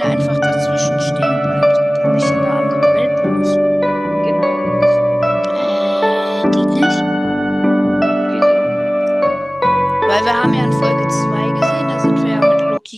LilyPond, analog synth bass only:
\new Staff \with { instrumentName = "Analog synth bass" } { \clef bass \time 4/4 \key d \major \tempo 4 = 75 fis,,4 a,,8 r16 g,,16 r8 fis,,16 fis,,16 r8 fis,,8 | g,,4 a,,8 r16 b,,4 r4 r16 | a,,4 g,,8 r16 fis,,16 r8 e,,16 e,,16 r8 fis,,8 | fis,,4 g,,8 r16 a,,4 r4 r16 | }